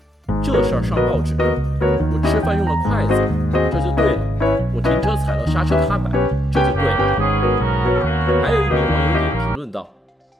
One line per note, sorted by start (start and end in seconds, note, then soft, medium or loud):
0.28 0.65 G#1 medium
0.28 0.92 G#2 medium
0.53 0.64 B3 medium
0.53 0.64 F#4 medium
0.53 0.65 A#4 medium
0.53 0.65 C#5 medium
0.71 1.08 A#1 medium
0.96 1.07 B3 medium
0.96 1.07 F#4 medium
0.96 1.08 A#4 medium
0.96 1.08 D#5 medium
1.14 1.51 D#2 medium
1.38 1.50 B3 medium
1.38 1.50 F#4 medium
1.38 1.51 A#4 medium
1.38 1.51 D#5 medium
1.57 1.78 C#2 medium
1.80 1.97 D2 medium
1.80 1.92 B3 medium
1.80 1.93 F#4 medium
1.80 1.93 A#4 medium
1.80 1.93 C#5 medium
2.00 2.37 D#2 medium
2.00 2.64 D#3 medium
2.23 2.35 C#4 medium
2.23 2.36 E4 medium
2.23 2.36 G4 medium
2.23 2.36 D#5 medium
2.43 2.80 E2 medium
2.43 2.66 G5 medium
2.67 3.08 A#5 medium
2.85 3.23 G#1 medium
2.85 3.49 G#2 medium
3.09 3.21 C4 medium
3.09 3.22 F#4 medium
3.09 3.22 G#4 medium
3.09 3.22 D#5 medium
3.30 3.66 D#2 medium
3.53 3.65 C4 medium
3.53 3.65 F#4 medium
3.53 3.65 G#4 medium
3.53 3.66 D#5 medium
3.72 4.10 C#2 medium
3.72 4.36 C#3 medium
3.97 4.08 C#4 medium
3.97 4.08 E4 medium
3.97 4.09 B4 medium
3.97 4.09 D#5 medium
4.16 4.53 G#1 medium
4.40 4.51 C#4 medium
4.40 4.52 E4 medium
4.40 4.52 B4 medium
4.40 4.52 C#5 medium
4.59 4.96 B1 medium
4.84 4.95 C#4 medium
4.84 4.95 E4 medium
4.84 4.95 B4 medium
4.84 4.96 D#5 medium
5.03 5.39 C#2 medium
5.03 5.26 G#5 medium
5.28 5.68 D#5 medium
5.46 5.82 D#2 medium
5.46 6.10 D#3 medium
5.70 5.81 C#4 medium
5.70 5.81 G4 medium
5.70 5.82 B4 medium
5.70 5.82 E5 medium
5.88 6.25 B1 medium
6.13 6.24 C#4 medium
6.13 6.24 G4 medium
6.13 6.25 B4 medium
6.13 6.25 C#5 medium
6.31 6.68 C#2 medium
6.55 6.67 C#4 medium
6.55 6.67 G4 medium
6.55 6.67 B4 medium
6.55 6.67 G5 medium
6.74 6.95 F#1 medium
6.74 7.15 A#3 medium
6.74 7.15 C#4 medium
6.74 7.16 G4 medium
6.98 7.15 G1 medium
6.98 7.10 C#4 medium
6.98 7.10 G4 medium
6.98 7.10 B4 medium
6.98 7.10 G5 medium
7.17 7.54 G#1 medium
7.17 7.81 G#2 medium
7.17 8.01 B3 medium
7.17 7.60 C#4 medium
7.17 7.62 G#4 medium
7.41 7.53 B3 medium
7.41 7.53 F#4 medium
7.41 7.54 A#4 medium
7.41 7.54 C#5 medium
7.60 7.97 B1 medium
7.60 8.43 C#4 medium
7.60 8.02 F#4 medium
7.60 8.04 A#4 medium
7.85 7.96 B3 medium
7.85 7.96 F#4 medium
7.85 7.97 A#4 medium
7.85 7.97 C#5 medium
8.03 8.40 D#2 medium
8.03 8.70 A#3 medium
8.03 8.86 B3 medium
8.03 8.47 F#4 medium
8.27 8.39 B3 medium
8.27 8.39 F#4 medium
8.27 8.40 A#4 medium
8.27 8.40 C#5 medium
8.47 8.68 C#2 medium
8.47 8.71 G#4 medium
8.70 8.87 D2 medium
8.70 9.54 A#3 medium
8.70 8.82 B3 medium
8.70 9.33 C#4 medium
8.70 8.82 F#4 medium
8.70 9.13 G4 medium
8.70 8.82 A#4 medium
8.70 8.83 D#5 medium
8.88 9.27 D#2 loud
8.88 9.53 D#3 medium
9.13 9.25 C#4 medium
9.13 9.25 E4 medium
9.13 9.26 G4 medium
9.13 9.32 G4 medium
9.13 9.26 D#5 medium
9.33 9.55 A#1 medium
9.33 9.55 C#4 medium
9.33 9.55 G4 medium
9.33 9.55 A#4 medium